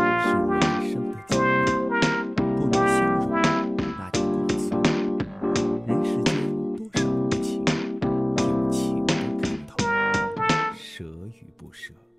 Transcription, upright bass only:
Already playing: A#1
1.32 C2
2.38 C2
3.79 D2
4.14 G1
4.72 A#1
5.07 muted upright bass stroke
5.20 G1
5.56 A#1
6.96 C2
8.03 C2
9.44 D2
9.79 G1
10.36 A#1
10.72 muted upright bass stroke

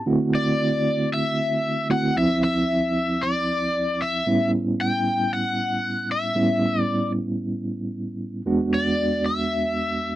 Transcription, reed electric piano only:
0.06 D3 A3 C4 E4 F#4
1.90 D3 A3 C4 E4 F#4
2.16 D2 F3 C4 E4
4.26 A2 G3 B3 C#4 E4
6.35 A2 G3 B3 C#4 E4
8.46 E2 G#3 B3 D4 F#4

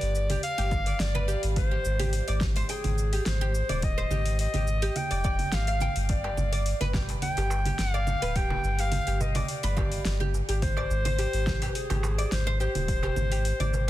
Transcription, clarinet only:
Already playing: D5
0.43 F5
1.00 D5
1.57 C5
2.70 G#4
3.27 C5
3.84 D#5
4.40 D#5
4.97 G5
5.54 F5
6.10 D5
7.22 G5
7.79 F5
8.36 G5
8.80 F5
9.21 D#5
9.50 D5
10.63 C5
11.69 B4
11.76 G#4
12.33 C5
12.61 C5

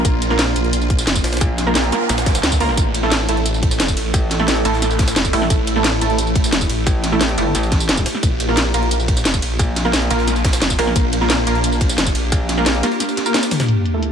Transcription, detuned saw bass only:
0.05 A#1
0.56 A#1
1.07 F1
1.24 A#1
2.09 A#1
2.43 D2
2.77 A1
3.29 A1
3.80 E1
3.97 A1
4.65 A1
5.16 E1
5.50 A1
6.01 A1
6.53 E1
6.70 A1
8.23 A#1
8.74 A#1
9.25 F1
9.42 A#1
10.10 A#1
10.62 F1
10.96 A#1
11.47 A#1
11.98 F1
12.15 A#1

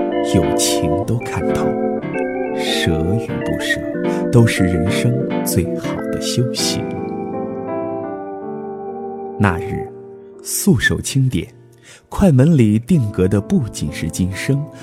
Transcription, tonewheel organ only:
Already playing: D4 F4
0.12 D4 F4 B4
1.21 G4
1.40 A3 C4 F#4
2.14 C4 F#4 A4
2.35 G4
2.46 A4
2.66 A#3 E4 G4
3.41 D4 E4 A#4
3.59 A4
3.73 E4
3.94 F3 B3 D4
4.57 A#3 D4 F4
4.88 G3 A#3 E4
5.20 F3 B3 D4
5.51 D4
5.65 E4
5.84 D4
5.97 A3 C4 E4
6.59 G4

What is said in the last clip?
有情都看透。舍与不舍，都是人生最好的修行。那日，素手清点，快门里定格的不仅是今生，